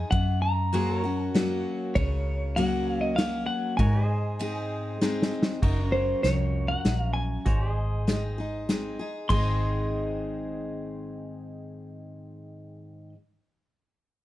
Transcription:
Already playing: pedal steel guitar D#4 G#4 C5, steel-string acoustic guitar D#4 G#4, clean electric guitar G#5
0.11 steel-string acoustic guitar F#2, fingered electric bass F#2, clean electric guitar F#5, kick, ride
0.42 clean electric guitar A#5
0.73 steel-string acoustic guitar F#3 A#3 C#4 F#4, pedal steel guitar F#4 G#4 C5, ride
0.96 pedal steel guitar A#4 C#5
1.03 steel-string acoustic guitar C#4 F#4
1.23 clean electric guitar G#5
1.34 steel-string acoustic guitar F#3 A#3 C#4 F#4, snare, ride
1.95 fingered electric bass C#2, steel-string acoustic guitar C#3, clean electric guitar C#5, kick, ride
2.56 steel-string acoustic guitar F#3 A#3 C#4 F#4, clean electric guitar F#5, ride
2.91 clean electric guitar F5
3.01 clean electric guitar D#5
3.16 steel-string acoustic guitar F#3 A#3 C#4 F#4, clean electric guitar F5, snare, ride
3.46 clean electric guitar F#5
3.77 steel-string acoustic guitar G#2, fingered electric bass G#2, pedal steel guitar F#4 A#4, clean electric guitar G#5, kick, ride
3.81 pedal steel guitar C#5
4.05 pedal steel guitar G#4 C5 D#5
4.39 steel-string acoustic guitar G#3 C4 D#4 G#4, ride
5.01 steel-string acoustic guitar G#3 C4 D#4 G#4, snare
5.22 snare
5.43 snare
5.62 fingered electric bass F#1, steel-string acoustic guitar F#2, pedal steel guitar D#4 F#4 A#4, kick, crash
5.89 pedal steel guitar C#4, clean electric guitar C5
6.23 fingered electric bass C2, steel-string acoustic guitar F2, clean electric guitar C#5, snare, closed hi-hat
6.68 clean electric guitar F#5
6.85 fingered electric bass A#1, steel-string acoustic guitar F#2, snare, closed hi-hat
7.00 clean electric guitar F5
7.14 clean electric guitar G#5
7.46 fingered electric bass G#1, steel-string acoustic guitar G#2, pedal steel guitar F#4 C5 C#5, kick, closed hi-hat
7.71 pedal steel guitar G#4 D#5
8.07 steel-string acoustic guitar G#3 C4 D#4 G#4, snare, closed hi-hat
8.38 steel-string acoustic guitar D#4 G#4
8.69 steel-string acoustic guitar G#3 C4 D#4 G#4, snare, closed hi-hat
8.99 steel-string acoustic guitar D#4 G#4
9.29 fingered electric bass G#1, steel-string acoustic guitar G#2 D#3 G#3 C4 D#4 G#4, pedal steel guitar G#4 C5 D#5, clean electric guitar C6, kick, crash

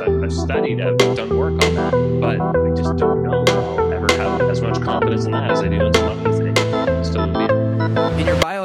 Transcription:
0.07 ambient pad E2 E3 B3 G4 F#5, tonewheel organ E2, synth pluck G4
0.38 tonewheel organ E4 F#4
0.54 tonewheel organ G3 B3 E4 G4, synth pluck A4
0.69 tonewheel organ B2
0.85 synth pluck B4
0.99 tonewheel organ G3 B3 E4 A4, synth pluck G4, snare
1.31 tonewheel organ E2, synth pluck G4
1.61 tonewheel organ E4 F#4, synth pluck A4, snare
1.78 tonewheel organ G3 B3 E4 G4
1.92 tonewheel organ B2, synth pluck B4
2.23 tonewheel organ E4 F#4
2.39 tonewheel organ G3 B3 E4 F#4
2.54 tonewheel organ E2, synth pluck B4
2.85 tonewheel organ E4 G4
3.01 tonewheel organ G3 B3 E4 F#4, synth pluck A4
3.16 tonewheel organ B2
3.33 synth pluck B4
3.47 tonewheel organ G3 B3 E4 G4, synth pluck B4, snare
3.78 tonewheel organ E2, synth pluck A4
4.09 tonewheel organ E4 F#4, synth pluck B4, snare
4.25 tonewheel organ G3 B3 E4 F#4
4.40 tonewheel organ B2, synth pluck B4
4.70 tonewheel organ E4 F#4
4.87 tonewheel organ G3 B3 E4 F#4
5.02 tonewheel organ A2, ambient pad A2 C4 A4 E5, synth pluck A4
5.32 tonewheel organ E4 A4
5.49 tonewheel organ A3 C4 E4 A4, synth pluck B4
5.64 tonewheel organ E2
5.80 synth pluck C5
5.94 tonewheel organ A3 C4 E4 A4, synth pluck A4, snare
6.25 tonewheel organ A2, synth pluck A4
6.56 tonewheel organ E4 A4, synth pluck B4, snare
6.73 tonewheel organ A3 C4 E4 A4
6.87 tonewheel organ E2, synth pluck C5
7.18 tonewheel organ E4 A4
7.34 tonewheel organ A3 C4 E4 G4
7.49 tonewheel organ A2, synth pluck C5, ambient pad D5, riser
7.80 tonewheel organ E4 B4
7.96 tonewheel organ A3 C4 E4 A4, synth pluck B4
8.11 tonewheel organ E2
8.27 synth pluck C5

